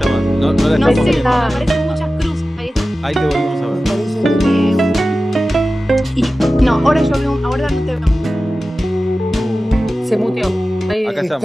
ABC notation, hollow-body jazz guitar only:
X:1
M:4/4
L:1/8
Q:"Swing" 1/4=110
K:G#phr
V:1 name="Hollow-body jazz guitar"
c3 B3 d2 | z3 [Ff] [^E^e]3 [=D=d] | [Cc] [Ee] [Ff] [Dd] [Ee] [^B,^B] z2 | [K:C#m] z6 [E,B,D]2 |
z3 [D,A,^B,] z4 |]